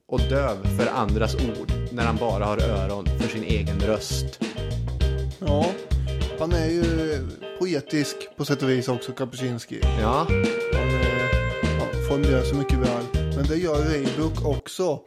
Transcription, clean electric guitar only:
0.17 0.39 G4 medium
0.17 0.35 A#4 medium
0.17 0.34 D#5 medium
0.35 muted clean electric guitar stroke soft
0.49 muted clean electric guitar stroke soft
0.65 0.77 G4 medium
0.65 0.77 A#4 medium
0.65 0.78 D#5 medium
0.78 1.00 G4 medium
0.78 1.00 A#4 medium
0.78 1.00 D#5 medium
1.09 muted clean electric guitar stroke soft
1.26 1.37 G4 soft
1.26 1.38 A#4 soft
1.26 1.39 D#5 medium
1.38 1.60 G4 medium
1.38 1.56 A#4 medium
1.38 1.56 D#5 medium
1.57 muted clean electric guitar stroke soft
1.69 1.87 G4 medium
1.69 1.87 A#4 medium
1.69 1.86 D#5 medium
1.87 muted clean electric guitar stroke soft
2.00 muted clean electric guitar stroke soft
2.16 2.29 G4 medium
2.16 2.30 A#4 medium
2.16 2.31 D#5 medium
2.31 muted clean electric guitar stroke soft
2.47 muted clean electric guitar stroke soft
2.60 2.81 G4 medium
2.60 2.78 A#4 medium
2.60 2.77 D#5 medium
2.78 muted clean electric guitar stroke soft
2.91 muted clean electric guitar stroke soft
3.07 3.18 G4 soft
3.07 3.19 A#4 medium
3.07 3.20 D#5 medium
3.20 3.41 G4 medium
3.20 3.42 A#4 medium
3.20 3.42 D#5 medium
3.50 muted clean electric guitar stroke soft
3.67 3.80 G4 medium
3.67 3.81 A#4 medium
3.67 3.81 D#5 medium
3.81 4.02 G4 medium
3.81 3.97 A#4 medium
3.81 3.95 D#5 medium
3.97 muted clean electric guitar stroke medium
4.10 4.28 G4 soft
4.10 4.26 A#4 medium
4.10 4.25 D#5 medium
4.26 muted clean electric guitar stroke soft
4.40 muted clean electric guitar stroke soft
4.56 4.69 G4 medium
4.56 4.69 A#4 medium
4.56 4.70 D#5 medium
4.70 muted clean electric guitar stroke soft
4.87 muted clean electric guitar stroke soft
5.00 5.22 G4 medium
5.00 5.17 A#4 medium
5.00 5.15 D#5 medium
5.17 muted clean electric guitar stroke soft
5.32 muted clean electric guitar stroke soft
5.48 5.59 G4 soft
5.48 5.60 A#4 soft
5.48 5.62 D#5 medium
5.61 5.82 G4 medium
5.61 5.83 A#4 medium
5.61 5.83 D#5 medium
5.90 muted clean electric guitar stroke soft
6.07 6.19 G4 medium
6.07 6.19 A#4 medium
6.07 6.20 D#5 medium
6.20 6.42 G4 medium
6.20 6.37 A#4 medium
6.20 6.36 D#5 loud
6.37 muted clean electric guitar stroke soft
6.51 6.69 G4 medium
6.51 6.68 A#4 medium
6.51 6.66 D#5 medium
6.68 muted clean electric guitar stroke soft
6.80 muted clean electric guitar stroke soft
6.98 7.10 G4 medium
6.98 7.10 A#4 medium
6.98 7.11 D#5 medium
7.11 muted clean electric guitar stroke soft
7.28 muted clean electric guitar stroke soft
7.41 7.63 G4 medium
7.41 7.58 A4 medium
7.41 7.57 D#5 medium
7.58 muted clean electric guitar stroke soft
7.71 muted clean electric guitar stroke soft
7.87 7.99 G4 soft
7.87 8.00 A4 soft
7.87 8.00 D#5 soft
8.00 8.23 G4 medium
8.00 8.23 A4 medium
8.00 8.23 D#5 medium
8.31 muted clean electric guitar stroke soft
8.48 8.60 G4 medium
8.48 8.61 A4 medium
8.48 8.62 D#5 medium
8.62 8.84 G4 medium
8.62 8.79 A4 medium
8.62 8.78 D#5 medium
8.79 muted clean electric guitar stroke soft
8.92 9.10 G4 medium
8.92 9.08 A4 medium
8.92 9.07 D#5 medium
9.08 muted clean electric guitar stroke medium
9.22 muted clean electric guitar stroke soft
9.38 9.50 G4 medium
9.38 9.50 A4 medium
9.38 9.51 D#5 medium
9.51 muted clean electric guitar stroke soft
9.68 muted clean electric guitar stroke soft
9.80 10.10 G4 medium
9.80 10.10 A#4 loud
9.80 10.11 D#5 medium
10.29 muted clean electric guitar stroke soft
10.42 muted clean electric guitar stroke soft
10.59 muted clean electric guitar stroke soft
10.71 10.94 G4 medium
10.71 10.88 A#4 medium
10.71 10.86 D#5 loud
10.87 muted clean electric guitar stroke soft
11.01 11.24 G4 medium
11.01 11.25 A#4 loud
11.01 11.25 D#5 loud
11.32 muted clean electric guitar stroke soft
11.49 11.61 G4 medium
11.49 11.62 A#4 medium
11.49 11.63 D#5 medium
11.62 11.85 G4 medium
11.62 11.85 A#4 medium
11.62 11.85 D#5 medium
11.92 muted clean electric guitar stroke soft
12.08 12.22 G4 soft
12.08 12.22 A#4 soft
12.08 12.23 D#5 medium
12.23 12.52 G4 medium
12.23 12.52 A#4 medium
12.23 12.52 D#5 loud
12.71 muted clean electric guitar stroke soft
12.84 muted clean electric guitar stroke soft
13.00 muted clean electric guitar stroke soft
13.14 13.36 G4 medium
13.14 13.31 A#4 medium
13.14 13.30 D#5 medium
13.31 muted clean electric guitar stroke medium
13.44 muted clean electric guitar stroke medium
13.61 muted clean electric guitar stroke soft
13.73 13.91 G4 medium
13.73 13.90 A#4 medium
13.73 13.90 F5 medium
13.91 14.02 G4 soft
13.91 14.04 A#4 medium
13.91 14.04 D#5 medium
14.04 14.26 G4 medium
14.04 14.26 A#4 medium
14.04 14.27 D#5 medium
14.34 muted clean electric guitar stroke soft
14.51 14.60 G4 soft
14.51 14.60 A#4 medium
14.51 14.60 D#5 medium

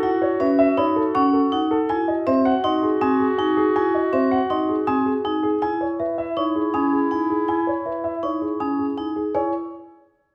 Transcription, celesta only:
0.40 0.64 E5 medium
0.78 1.02 B5 medium
1.15 1.39 C#6 medium
2.27 2.51 E5 medium
2.64 2.88 C6 medium
3.01 3.25 D#6 medium
4.13 4.37 E5 medium
4.50 4.74 C6 medium
4.87 5.12 D#6 medium
6.00 6.24 E5 medium
6.37 6.61 C#6 medium
6.74 6.98 D#6 medium
7.86 8.10 E5 soft
8.23 8.47 C#6 medium
8.60 8.84 D#6 medium
9.35 9.52 G#5 medium

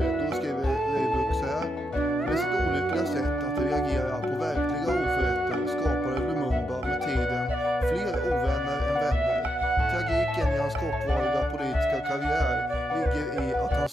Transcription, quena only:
0.00 0.29 E5 medium
0.32 0.39 F#5 medium
0.66 1.58 A5 medium
1.93 2.27 D5 medium
2.26 2.90 F#5 loud
2.90 2.96 F#5 medium
2.95 3.09 E5 medium
3.09 3.15 E5 medium
3.14 4.22 D5 medium
4.54 4.85 D5 medium
4.87 4.98 F5 loud
4.98 5.53 F#5 loud
5.51 5.65 D5 medium
5.66 6.45 D5 medium
6.50 6.57 E5 medium
6.83 6.98 F#5 medium
7.00 7.06 G5 medium
7.05 7.46 F#5 medium
7.50 7.55 E5 medium
7.54 7.84 D5 loud
7.83 8.13 B4 medium
8.14 8.20 C#5 medium
8.19 8.45 B4 medium
8.47 9.13 D5 medium
9.12 9.43 E5 loud
9.44 9.60 F#5 medium
9.60 10.10 F#5 loud
10.08 10.43 E5 loud
10.41 10.47 D5 medium
10.46 10.73 C#5 medium
10.74 11.09 C#5 medium
10.74 10.78 D5 medium
11.07 11.18 D5 medium
11.17 11.46 D5 medium
11.17 11.21 E5 medium
11.71 12.02 E5 medium
12.03 12.19 F#5 medium
12.20 12.68 F#5 loud
12.69 13.04 D5 medium
13.02 13.34 B4 medium
13.02 13.07 C#5 medium
13.35 13.67 B4 medium
13.35 13.40 C#5 medium
13.70 13.87 D5 medium

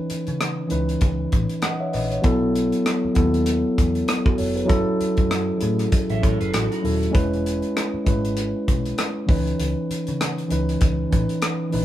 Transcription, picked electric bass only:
0.11 muted picked electric bass stroke soft
0.28 0.61 C#3 medium
0.72 0.95 C#2 medium
1.02 1.25 C#2 medium
1.33 1.46 A1 medium
1.95 2.17 A#1 medium
2.24 2.70 B1 loud
3.05 muted picked electric bass stroke soft
3.17 3.63 D#2 medium
3.79 4.01 E2 medium
4.40 4.63 F1 medium
4.70 4.83 F#1 loud
5.01 muted picked electric bass stroke soft
5.18 5.51 F#2 medium
5.63 5.85 A2 medium
6.10 6.20 A1 medium
6.24 6.37 A1 medium
6.41 6.50 F#1 medium
6.54 6.67 A1 medium
6.84 7.07 D#1 medium
7.15 7.61 E1 loud
7.94 muted picked electric bass stroke soft
8.07 8.53 G#1 medium
8.69 8.91 B1 medium
9.29 9.52 C#2 medium
9.60 9.73 C#2 medium
9.91 muted picked electric bass stroke soft
10.08 10.41 C#3 medium
10.52 10.74 C#2 medium
10.82 11.05 C#2 medium
11.13 11.26 A1 medium
11.74 11.85 A#1 medium

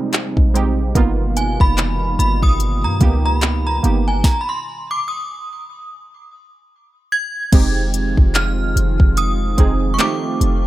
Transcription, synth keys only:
0.00 0.50 G3 loud
0.00 0.49 G#3 medium
0.00 0.50 C4 medium
0.00 0.50 D#4 medium
0.54 0.93 G#3 medium
0.54 0.93 C4 medium
0.54 0.93 D#4 medium
0.54 0.94 G4 medium
0.95 2.50 A#3 medium
0.95 2.50 B3 medium
0.95 2.50 D#4 medium
0.95 2.51 F4 medium
3.01 3.78 A#3 medium
3.01 3.78 B3 medium
3.01 3.79 D#4 medium
3.01 3.79 G4 medium
3.83 4.22 A#3 medium
3.83 4.22 B3 medium
3.83 4.22 D#4 medium
3.83 4.23 G4 medium
7.52 9.07 G#3 medium
7.52 9.07 C4 medium
7.52 9.08 D#4 medium
7.52 9.08 G4 medium
9.58 9.99 G#3 medium
9.58 9.98 C4 medium
9.58 9.99 D#4 medium
9.58 10.00 G#4 medium
9.99 10.66 A3 medium
9.99 10.66 C4 medium
9.99 10.66 D#4 medium
9.99 10.66 G4 medium

